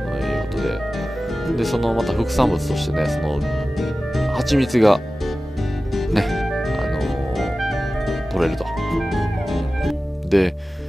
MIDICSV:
0, 0, Header, 1, 4, 480
1, 0, Start_track
1, 0, Key_signature, -3, "minor"
1, 0, Tempo, 356930
1, 277, Time_signature, 3, 2, 24, 8
1, 13319, End_track
2, 0, Start_track
2, 0, Title_t, "Clarinet"
2, 0, Program_c, 0, 71
2, 81, Note_on_c, 0, 74, 81
2, 291, Note_on_c, 0, 75, 92
2, 311, Note_off_c, 0, 74, 0
2, 580, Note_off_c, 0, 75, 0
2, 587, Note_on_c, 0, 67, 51
2, 756, Note_on_c, 0, 70, 76
2, 776, Note_off_c, 0, 67, 0
2, 1053, Note_off_c, 0, 70, 0
2, 1060, Note_on_c, 0, 75, 94
2, 1250, Note_on_c, 0, 74, 82
2, 1271, Note_off_c, 0, 75, 0
2, 1541, Note_off_c, 0, 74, 0
2, 1550, Note_on_c, 0, 71, 90
2, 1749, Note_on_c, 0, 70, 79
2, 1769, Note_off_c, 0, 71, 0
2, 2035, Note_on_c, 0, 68, 85
2, 2055, Note_off_c, 0, 70, 0
2, 2218, Note_on_c, 0, 70, 91
2, 2238, Note_off_c, 0, 68, 0
2, 2521, Note_on_c, 0, 67, 85
2, 2541, Note_off_c, 0, 70, 0
2, 2715, Note_on_c, 0, 68, 84
2, 2735, Note_off_c, 0, 67, 0
2, 2992, Note_off_c, 0, 68, 0
2, 3000, Note_on_c, 0, 71, 88
2, 3437, Note_off_c, 0, 71, 0
2, 3946, Note_on_c, 0, 75, 100
2, 4148, Note_on_c, 0, 74, 89
2, 4168, Note_off_c, 0, 75, 0
2, 4421, Note_off_c, 0, 74, 0
2, 4429, Note_on_c, 0, 71, 50
2, 4612, Note_on_c, 0, 75, 89
2, 4633, Note_off_c, 0, 71, 0
2, 4900, Note_off_c, 0, 75, 0
2, 4908, Note_on_c, 0, 67, 71
2, 5103, Note_on_c, 0, 70, 81
2, 5123, Note_off_c, 0, 67, 0
2, 5386, Note_off_c, 0, 70, 0
2, 5394, Note_on_c, 0, 74, 89
2, 5580, Note_on_c, 0, 75, 102
2, 5600, Note_off_c, 0, 74, 0
2, 5871, Note_on_c, 0, 74, 88
2, 5891, Note_off_c, 0, 75, 0
2, 6043, Note_off_c, 0, 74, 0
2, 6051, Note_on_c, 0, 72, 83
2, 6227, Note_off_c, 0, 72, 0
2, 8280, Note_on_c, 0, 77, 98
2, 8445, Note_on_c, 0, 79, 107
2, 8465, Note_off_c, 0, 77, 0
2, 8735, Note_off_c, 0, 79, 0
2, 8743, Note_on_c, 0, 74, 97
2, 8920, Note_on_c, 0, 75, 91
2, 8941, Note_off_c, 0, 74, 0
2, 9401, Note_off_c, 0, 75, 0
2, 9907, Note_on_c, 0, 77, 96
2, 10170, Note_off_c, 0, 77, 0
2, 10200, Note_on_c, 0, 79, 117
2, 10389, Note_on_c, 0, 74, 89
2, 10409, Note_off_c, 0, 79, 0
2, 10666, Note_off_c, 0, 74, 0
2, 10674, Note_on_c, 0, 75, 89
2, 11112, Note_off_c, 0, 75, 0
2, 11628, Note_on_c, 0, 82, 96
2, 11789, Note_on_c, 0, 84, 102
2, 11810, Note_off_c, 0, 82, 0
2, 12089, Note_off_c, 0, 84, 0
2, 12096, Note_on_c, 0, 79, 88
2, 12267, Note_off_c, 0, 79, 0
2, 12279, Note_on_c, 0, 80, 87
2, 12725, Note_off_c, 0, 80, 0
2, 13056, Note_on_c, 0, 79, 94
2, 13252, Note_on_c, 0, 80, 88
2, 13272, Note_off_c, 0, 79, 0
2, 13319, Note_off_c, 0, 80, 0
2, 13319, End_track
3, 0, Start_track
3, 0, Title_t, "Steel-string acoustic guitar"
3, 0, Program_c, 1, 25
3, 284, Note_on_c, 1, 51, 60
3, 285, Note_on_c, 1, 55, 66
3, 288, Note_on_c, 1, 60, 66
3, 294, Note_on_c, 1, 63, 68
3, 301, Note_on_c, 1, 68, 72
3, 562, Note_off_c, 1, 51, 0
3, 563, Note_off_c, 1, 55, 0
3, 565, Note_off_c, 1, 60, 0
3, 567, Note_off_c, 1, 63, 0
3, 571, Note_off_c, 1, 68, 0
3, 763, Note_on_c, 1, 51, 83
3, 768, Note_on_c, 1, 60, 81
3, 769, Note_on_c, 1, 68, 93
3, 772, Note_on_c, 1, 55, 78
3, 773, Note_on_c, 1, 63, 81
3, 910, Note_off_c, 1, 51, 0
3, 912, Note_off_c, 1, 60, 0
3, 913, Note_off_c, 1, 68, 0
3, 914, Note_off_c, 1, 55, 0
3, 915, Note_off_c, 1, 63, 0
3, 1250, Note_on_c, 1, 51, 87
3, 1255, Note_on_c, 1, 55, 81
3, 1255, Note_on_c, 1, 63, 91
3, 1256, Note_on_c, 1, 60, 83
3, 1266, Note_on_c, 1, 68, 91
3, 1394, Note_off_c, 1, 51, 0
3, 1396, Note_off_c, 1, 55, 0
3, 1396, Note_off_c, 1, 63, 0
3, 1397, Note_off_c, 1, 60, 0
3, 1402, Note_off_c, 1, 68, 0
3, 1722, Note_on_c, 1, 53, 60
3, 1736, Note_on_c, 1, 60, 67
3, 1737, Note_on_c, 1, 65, 69
3, 1743, Note_on_c, 1, 68, 70
3, 2003, Note_off_c, 1, 53, 0
3, 2010, Note_off_c, 1, 60, 0
3, 2010, Note_off_c, 1, 65, 0
3, 2013, Note_off_c, 1, 68, 0
3, 2197, Note_on_c, 1, 60, 88
3, 2198, Note_on_c, 1, 53, 87
3, 2205, Note_on_c, 1, 65, 80
3, 2207, Note_on_c, 1, 68, 102
3, 2348, Note_off_c, 1, 60, 0
3, 2349, Note_off_c, 1, 53, 0
3, 2352, Note_off_c, 1, 65, 0
3, 2353, Note_off_c, 1, 68, 0
3, 2680, Note_on_c, 1, 53, 83
3, 2683, Note_on_c, 1, 65, 99
3, 2684, Note_on_c, 1, 60, 87
3, 2688, Note_on_c, 1, 68, 97
3, 2830, Note_off_c, 1, 53, 0
3, 2831, Note_off_c, 1, 65, 0
3, 2832, Note_off_c, 1, 60, 0
3, 2834, Note_off_c, 1, 68, 0
3, 3162, Note_on_c, 1, 55, 69
3, 3164, Note_on_c, 1, 50, 68
3, 3168, Note_on_c, 1, 59, 74
3, 3169, Note_on_c, 1, 67, 78
3, 3170, Note_on_c, 1, 62, 72
3, 3444, Note_off_c, 1, 55, 0
3, 3445, Note_off_c, 1, 50, 0
3, 3447, Note_off_c, 1, 59, 0
3, 3447, Note_off_c, 1, 67, 0
3, 3448, Note_off_c, 1, 62, 0
3, 3620, Note_on_c, 1, 50, 86
3, 3628, Note_on_c, 1, 59, 88
3, 3629, Note_on_c, 1, 55, 85
3, 3631, Note_on_c, 1, 67, 89
3, 3632, Note_on_c, 1, 62, 85
3, 3781, Note_off_c, 1, 50, 0
3, 3785, Note_off_c, 1, 55, 0
3, 3785, Note_off_c, 1, 59, 0
3, 3786, Note_off_c, 1, 67, 0
3, 3787, Note_off_c, 1, 62, 0
3, 4097, Note_on_c, 1, 50, 90
3, 4102, Note_on_c, 1, 55, 76
3, 4106, Note_on_c, 1, 59, 93
3, 4110, Note_on_c, 1, 62, 81
3, 4115, Note_on_c, 1, 67, 86
3, 4259, Note_off_c, 1, 50, 0
3, 4262, Note_off_c, 1, 55, 0
3, 4264, Note_off_c, 1, 59, 0
3, 4266, Note_off_c, 1, 62, 0
3, 4269, Note_off_c, 1, 67, 0
3, 4581, Note_on_c, 1, 48, 68
3, 4583, Note_on_c, 1, 55, 67
3, 4587, Note_on_c, 1, 58, 65
3, 4590, Note_on_c, 1, 67, 73
3, 4593, Note_on_c, 1, 63, 74
3, 4874, Note_off_c, 1, 48, 0
3, 4875, Note_off_c, 1, 55, 0
3, 4877, Note_off_c, 1, 58, 0
3, 4879, Note_off_c, 1, 67, 0
3, 4880, Note_off_c, 1, 63, 0
3, 5063, Note_on_c, 1, 48, 84
3, 5073, Note_on_c, 1, 55, 78
3, 5075, Note_on_c, 1, 58, 88
3, 5080, Note_on_c, 1, 63, 81
3, 5080, Note_on_c, 1, 67, 90
3, 5223, Note_off_c, 1, 48, 0
3, 5228, Note_off_c, 1, 55, 0
3, 5229, Note_off_c, 1, 58, 0
3, 5231, Note_off_c, 1, 63, 0
3, 5231, Note_off_c, 1, 67, 0
3, 5558, Note_on_c, 1, 48, 82
3, 5570, Note_on_c, 1, 58, 91
3, 5571, Note_on_c, 1, 55, 85
3, 5572, Note_on_c, 1, 67, 95
3, 5577, Note_on_c, 1, 63, 88
3, 5710, Note_off_c, 1, 48, 0
3, 5717, Note_off_c, 1, 55, 0
3, 5717, Note_off_c, 1, 58, 0
3, 5718, Note_off_c, 1, 67, 0
3, 5720, Note_off_c, 1, 63, 0
3, 6026, Note_on_c, 1, 57, 71
3, 6027, Note_on_c, 1, 50, 65
3, 6029, Note_on_c, 1, 69, 74
3, 6030, Note_on_c, 1, 60, 70
3, 6038, Note_on_c, 1, 66, 68
3, 6316, Note_off_c, 1, 57, 0
3, 6317, Note_off_c, 1, 50, 0
3, 6318, Note_off_c, 1, 69, 0
3, 6319, Note_off_c, 1, 60, 0
3, 6323, Note_off_c, 1, 66, 0
3, 6510, Note_on_c, 1, 50, 87
3, 6511, Note_on_c, 1, 57, 88
3, 6515, Note_on_c, 1, 60, 84
3, 6519, Note_on_c, 1, 66, 90
3, 6520, Note_on_c, 1, 69, 90
3, 6666, Note_off_c, 1, 50, 0
3, 6667, Note_off_c, 1, 57, 0
3, 6669, Note_off_c, 1, 60, 0
3, 6671, Note_off_c, 1, 66, 0
3, 6671, Note_off_c, 1, 69, 0
3, 6998, Note_on_c, 1, 50, 88
3, 6999, Note_on_c, 1, 60, 91
3, 7000, Note_on_c, 1, 57, 84
3, 7005, Note_on_c, 1, 69, 99
3, 7009, Note_on_c, 1, 66, 90
3, 7150, Note_off_c, 1, 50, 0
3, 7150, Note_off_c, 1, 60, 0
3, 7151, Note_off_c, 1, 57, 0
3, 7154, Note_off_c, 1, 69, 0
3, 7156, Note_off_c, 1, 66, 0
3, 7489, Note_on_c, 1, 50, 71
3, 7494, Note_on_c, 1, 53, 70
3, 7497, Note_on_c, 1, 59, 77
3, 7502, Note_on_c, 1, 62, 80
3, 7503, Note_on_c, 1, 67, 72
3, 7768, Note_off_c, 1, 50, 0
3, 7770, Note_off_c, 1, 53, 0
3, 7772, Note_off_c, 1, 59, 0
3, 7774, Note_off_c, 1, 62, 0
3, 7775, Note_off_c, 1, 67, 0
3, 7958, Note_on_c, 1, 50, 89
3, 7968, Note_on_c, 1, 62, 97
3, 7969, Note_on_c, 1, 59, 89
3, 7971, Note_on_c, 1, 53, 89
3, 7975, Note_on_c, 1, 67, 102
3, 8110, Note_off_c, 1, 50, 0
3, 8115, Note_off_c, 1, 62, 0
3, 8116, Note_off_c, 1, 53, 0
3, 8116, Note_off_c, 1, 59, 0
3, 8118, Note_off_c, 1, 67, 0
3, 8457, Note_on_c, 1, 50, 90
3, 8462, Note_on_c, 1, 53, 92
3, 8463, Note_on_c, 1, 59, 91
3, 8466, Note_on_c, 1, 62, 93
3, 8468, Note_on_c, 1, 67, 86
3, 8599, Note_off_c, 1, 50, 0
3, 8602, Note_off_c, 1, 53, 0
3, 8602, Note_off_c, 1, 59, 0
3, 8604, Note_off_c, 1, 62, 0
3, 8605, Note_off_c, 1, 67, 0
3, 8943, Note_on_c, 1, 48, 71
3, 8945, Note_on_c, 1, 55, 78
3, 8947, Note_on_c, 1, 60, 78
3, 8953, Note_on_c, 1, 67, 76
3, 8957, Note_on_c, 1, 63, 71
3, 9214, Note_off_c, 1, 48, 0
3, 9215, Note_off_c, 1, 55, 0
3, 9216, Note_off_c, 1, 60, 0
3, 9219, Note_off_c, 1, 67, 0
3, 9221, Note_off_c, 1, 63, 0
3, 9417, Note_on_c, 1, 48, 78
3, 9422, Note_on_c, 1, 55, 89
3, 9422, Note_on_c, 1, 60, 87
3, 9425, Note_on_c, 1, 67, 100
3, 9430, Note_on_c, 1, 63, 94
3, 9558, Note_off_c, 1, 48, 0
3, 9561, Note_off_c, 1, 55, 0
3, 9561, Note_off_c, 1, 60, 0
3, 9563, Note_off_c, 1, 67, 0
3, 9565, Note_off_c, 1, 63, 0
3, 9886, Note_on_c, 1, 55, 90
3, 9887, Note_on_c, 1, 48, 83
3, 9889, Note_on_c, 1, 60, 99
3, 9893, Note_on_c, 1, 63, 83
3, 9896, Note_on_c, 1, 67, 99
3, 10033, Note_off_c, 1, 48, 0
3, 10033, Note_off_c, 1, 55, 0
3, 10034, Note_off_c, 1, 60, 0
3, 10036, Note_off_c, 1, 63, 0
3, 10038, Note_off_c, 1, 67, 0
3, 10362, Note_on_c, 1, 48, 58
3, 10368, Note_on_c, 1, 55, 64
3, 10371, Note_on_c, 1, 58, 70
3, 10372, Note_on_c, 1, 67, 74
3, 10373, Note_on_c, 1, 63, 67
3, 10643, Note_off_c, 1, 48, 0
3, 10646, Note_off_c, 1, 55, 0
3, 10647, Note_off_c, 1, 58, 0
3, 10647, Note_off_c, 1, 67, 0
3, 10648, Note_off_c, 1, 63, 0
3, 10845, Note_on_c, 1, 48, 75
3, 10847, Note_on_c, 1, 55, 73
3, 10849, Note_on_c, 1, 58, 84
3, 10857, Note_on_c, 1, 63, 78
3, 10860, Note_on_c, 1, 67, 96
3, 10992, Note_off_c, 1, 48, 0
3, 10993, Note_off_c, 1, 55, 0
3, 10994, Note_off_c, 1, 58, 0
3, 10998, Note_off_c, 1, 63, 0
3, 11000, Note_off_c, 1, 67, 0
3, 11312, Note_on_c, 1, 48, 73
3, 11313, Note_on_c, 1, 55, 76
3, 11320, Note_on_c, 1, 58, 81
3, 11322, Note_on_c, 1, 67, 87
3, 11323, Note_on_c, 1, 63, 80
3, 11465, Note_off_c, 1, 48, 0
3, 11466, Note_off_c, 1, 55, 0
3, 11469, Note_off_c, 1, 58, 0
3, 11470, Note_off_c, 1, 63, 0
3, 11470, Note_off_c, 1, 67, 0
3, 11791, Note_on_c, 1, 55, 68
3, 11793, Note_on_c, 1, 51, 68
3, 11793, Note_on_c, 1, 60, 72
3, 11793, Note_on_c, 1, 63, 68
3, 11793, Note_on_c, 1, 68, 71
3, 12076, Note_off_c, 1, 55, 0
3, 12077, Note_off_c, 1, 51, 0
3, 12077, Note_off_c, 1, 60, 0
3, 12077, Note_off_c, 1, 63, 0
3, 12077, Note_off_c, 1, 68, 0
3, 12255, Note_on_c, 1, 51, 85
3, 12258, Note_on_c, 1, 60, 85
3, 12259, Note_on_c, 1, 55, 82
3, 12264, Note_on_c, 1, 63, 91
3, 12266, Note_on_c, 1, 68, 96
3, 12416, Note_off_c, 1, 51, 0
3, 12417, Note_off_c, 1, 60, 0
3, 12418, Note_off_c, 1, 55, 0
3, 12420, Note_off_c, 1, 63, 0
3, 12421, Note_off_c, 1, 68, 0
3, 12731, Note_on_c, 1, 51, 78
3, 12739, Note_on_c, 1, 55, 86
3, 12744, Note_on_c, 1, 63, 88
3, 12746, Note_on_c, 1, 60, 92
3, 12749, Note_on_c, 1, 68, 89
3, 12893, Note_off_c, 1, 51, 0
3, 12897, Note_off_c, 1, 55, 0
3, 12900, Note_off_c, 1, 63, 0
3, 12901, Note_off_c, 1, 60, 0
3, 12902, Note_off_c, 1, 68, 0
3, 13217, Note_on_c, 1, 53, 65
3, 13224, Note_on_c, 1, 60, 72
3, 13228, Note_on_c, 1, 65, 67
3, 13235, Note_on_c, 1, 68, 81
3, 13319, Note_off_c, 1, 53, 0
3, 13319, Note_off_c, 1, 60, 0
3, 13319, Note_off_c, 1, 65, 0
3, 13319, Note_off_c, 1, 68, 0
3, 13319, End_track
4, 0, Start_track
4, 0, Title_t, "Upright bass"
4, 0, Program_c, 2, 32
4, 0, Note_on_c, 2, 34, 71
4, 201, Note_off_c, 2, 34, 0
4, 260, Note_on_c, 2, 32, 73
4, 1422, Note_off_c, 2, 32, 0
4, 1718, Note_on_c, 2, 29, 75
4, 2873, Note_off_c, 2, 29, 0
4, 3158, Note_on_c, 2, 31, 75
4, 4313, Note_off_c, 2, 31, 0
4, 4592, Note_on_c, 2, 36, 74
4, 4981, Note_off_c, 2, 36, 0
4, 5067, Note_on_c, 2, 34, 86
4, 5483, Note_off_c, 2, 34, 0
4, 5549, Note_on_c, 2, 36, 75
4, 5964, Note_off_c, 2, 36, 0
4, 6038, Note_on_c, 2, 38, 78
4, 7192, Note_off_c, 2, 38, 0
4, 7485, Note_on_c, 2, 31, 84
4, 8636, Note_off_c, 2, 31, 0
4, 8927, Note_on_c, 2, 36, 77
4, 10076, Note_off_c, 2, 36, 0
4, 10352, Note_on_c, 2, 36, 74
4, 11506, Note_off_c, 2, 36, 0
4, 11789, Note_on_c, 2, 32, 73
4, 12177, Note_off_c, 2, 32, 0
4, 12259, Note_on_c, 2, 32, 82
4, 12675, Note_off_c, 2, 32, 0
4, 12751, Note_on_c, 2, 31, 78
4, 13162, Note_off_c, 2, 31, 0
4, 13227, Note_on_c, 2, 29, 80
4, 13319, Note_off_c, 2, 29, 0
4, 13319, End_track
0, 0, End_of_file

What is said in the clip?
いうことで。でそのまた副産物としてねその蜂蜜がねあのー取れると、うん、で